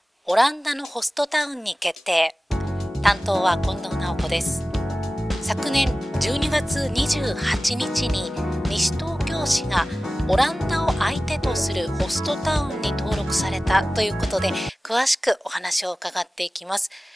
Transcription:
0.29 closed hi-hat
0.85 closed hi-hat
1.40 closed hi-hat
1.96 closed hi-hat
2.50 F#1 E3 F#3 A3 C#4 F#4, kick, closed hi-hat, muted conga
2.66 E3 F#3 A3 C#4 F#4, closed hi-hat
2.80 closed hi-hat
2.95 C#2, closed hi-hat
3.07 kick, snare, clap, high conga
3.22 F#2, closed hi-hat
3.34 E3 F#3 A3 C#4 E4, closed hi-hat, muted conga
3.51 F#1, closed hi-hat
3.63 kick, closed hi-hat, muted conga
3.78 closed hi-hat
3.90 C#2 E3 F#3 A3 C#4 F#4, closed hi-hat
4.06 closed hi-hat
4.19 C#2, kick, snare, clap, high conga
4.35 closed hi-hat
4.46 E1, closed hi-hat, high conga
4.61 closed hi-hat
4.73 F#1 E3 F#3 A3 C#4 F#4, kick, closed hi-hat, muted conga
4.89 E3 F#3 A3 C#4 A4, closed hi-hat
5.03 closed hi-hat
5.18 A1, closed hi-hat
5.30 kick, snare, clap, high conga
5.45 F#2, closed hi-hat
5.57 E3 F#3 A3 C#4 F#4, open hi-hat, muted conga
5.73 C#2, closed hi-hat
5.86 kick, closed hi-hat, muted conga
6.01 snare, closed hi-hat
6.13 F#1 E3 F#3 A3 C#4 E4, closed hi-hat, low conga
6.29 closed hi-hat
6.42 E1, kick, snare, clap, high conga
6.58 closed hi-hat
6.70 F#1, closed hi-hat, high conga
6.84 closed hi-hat
6.96 G#1 D#3 F#3 G#3 B3 F#4, kick, closed hi-hat, muted conga
7.12 D#3 F#3 G#3 B3 F#4, closed hi-hat
7.26 closed hi-hat
7.41 D#2, closed hi-hat
7.54 kick, snare, clap, high conga
7.68 G#2, closed hi-hat
7.80 D#3 F#3 G#3 B3 D#4, open hi-hat, muted conga
7.97 G#1, closed hi-hat
8.10 kick, closed hi-hat, muted conga
8.24 snare, closed hi-hat
8.36 D#2 D#3 F#3 G#3 B3 F4, closed hi-hat
8.44 F#4
8.52 closed hi-hat
8.65 D#2, kick, snare, clap, high conga
8.81 closed hi-hat
8.92 F#1, closed hi-hat, high conga
9.07 closed hi-hat
9.19 G#1 D#3 F#3 G#3 B3 C#4, kick, closed hi-hat, muted conga
9.34 D#3 F#3 G#3 B3 F#4, closed hi-hat
9.50 closed hi-hat
9.64 B1, closed hi-hat
9.77 kick, snare, clap, high conga
9.92 G#2, closed hi-hat
10.03 D#3 F#3 G#3 B3 F#4, open hi-hat, muted conga
10.20 D#2, kick, closed hi-hat
10.33 kick, closed hi-hat, muted conga
10.48 snare, closed hi-hat
10.59 G#1 D#3 F#3 G#3 B3 E4, closed hi-hat, low conga
10.67 F#4
10.76 closed hi-hat
10.88 F#1, kick, snare, clap, high conga
11.04 closed hi-hat
11.15 E1, closed hi-hat, high conga
11.30 closed hi-hat
11.43 F#1 E3 F#3 A3 C#4 E4 F#4 A4 C#5, kick, closed hi-hat, muted conga
11.57 E3 F#3 A3 C#4 E4, muted clean electric guitar stroke, closed hi-hat
11.72 muted clean electric guitar stroke, closed hi-hat
11.87 C#2 E4 A4 C#5, closed hi-hat
12.00 muted clean electric guitar stroke, kick, snare, clap, high conga
12.14 F#2 E4 A4 C#5, closed hi-hat
12.26 E3 F#3 A3 C#4 F#4, open hi-hat, muted conga
12.43 F#1, muted clean electric guitar stroke, closed hi-hat
12.55 muted clean electric guitar stroke, kick, closed hi-hat, muted conga
12.69 E4 A4 C#5, snare, closed hi-hat
12.82 C#2 E3 F#3 A3 C#4 E4 F#4 A4 D#5, closed hi-hat
12.98 muted clean electric guitar stroke, closed hi-hat
13.11 C#2, kick, snare, clap, high conga
13.26 E4 A4 C#5, closed hi-hat
13.39 E1 E4 A4 C#5, closed hi-hat, high conga
13.54 muted clean electric guitar stroke, closed hi-hat
13.66 F#1 E3 F#3 A3 C#4 E4 F#4 A4, kick, closed hi-hat, muted conga
13.70 C#5
13.81 E3 F#3 A3 C#4 D#4, muted clean electric guitar stroke, closed hi-hat
13.95 muted clean electric guitar stroke, closed hi-hat
14.10 A1 E4 A4 C#5, closed hi-hat
14.23 kick, snare, clap, high conga
14.38 F#2 E4 A4 C#5, closed hi-hat
14.50 E3 F#3 A3 C#4 F#4, muted clean electric guitar stroke, open hi-hat

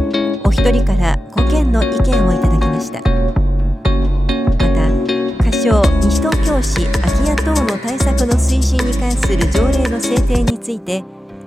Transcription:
0.14 G#3 C#4 E4 C#5
0.45 G#1
0.58 F#1 A#3 C#4 F#4 C#5
1.37 A#1 A#3 C#4 F#4 C#5
1.81 A#3 C#4 F#4 C#5
1.99 F#1
2.12 A#3 C#4 F#4 C#5
2.43 G#1
2.61 A#3 C#4 F#4 C#5
3.05 E1 A#3 C#4 F#4 C#5
3.36 F#1
3.85 F#1 A#3 C#4 F#4 C#5
4.29 A#3 C#4 F#4 C#5
4.47 E1
4.60 F#1 A#3 C#4 F#4 C#5
5.08 A#3 C#4 F#4 C#5
5.40 G#1
5.52 A#3 C#4 F#4 C#5
5.71 B1
5.83 C#2 G#3 C#4 E4 C#5, kick, shaker
6.02 shaker
6.15 shaker
6.32 G#1 G#3 C#4 E4 C#5, finger snap, kick, cross-stick, shaker
6.45 shaker
6.64 shaker
6.76 G#3 C#4 E4 C#5, finger snap, kick, cross-stick, shaker
6.94 B1, finger snap, cross-stick, shaker
7.07 G#3 C#4 E4 C#5, kick, shaker
7.26 shaker
7.38 C#2, finger snap, cross-stick, shaker
7.56 G#3 C#4 E4 C#5, shaker
7.69 finger snap, cross-stick, shaker
7.88 shaker
8.00 B1 G#3 C#4 E4 C#5, shaker
8.18 shaker
8.31 C#2, shaker
8.49 shaker
8.62 shaker
8.79 G#1 G#3 C#4 E4 C#5, finger snap, cross-stick, shaker
8.93 shaker
9.11 shaker
9.23 G#3 C#4 E4 C#5, finger snap, kick, cross-stick, shaker
9.41 B1, finger snap, cross-stick, shaker
9.55 C#2 G#3 C#4 E4 C#5, kick, shaker
9.73 shaker
9.85 finger snap, cross-stick, shaker
10.03 G#3 C#4 E4 C#5, shaker
10.16 kick, shaker
10.35 G#1, shaker

